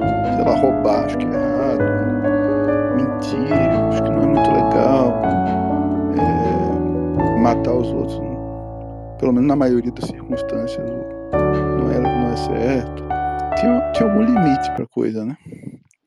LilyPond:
\new Staff \with { instrumentName = "Grand piano" } { \time 4/4 \key a \major \tempo 4 = 67 << { f''8 e''8 d''8 cis''8 b'8 cis''8 d''4 | e''4 gis''4 fis''4 gis''4 | a''2. cis''4 | \key d \major d''8. g''4~ g''16 fis''8 e''8 d''8 fis''8 | } \\ { gis,,16 b16 d'16 gis'8 b16 d'16 gis'16 gis,16 b16 d'16 gis'8 b16 d'16 gis'16 | a,,16 a16 cis'16 e'8 a16 cis'16 e'16 fis,16 a16 d'16 a'16 e,16 fis16 d'16 b'16 | <a,, e cis' a'>1 | <d, fis d' a'>1 | } >> }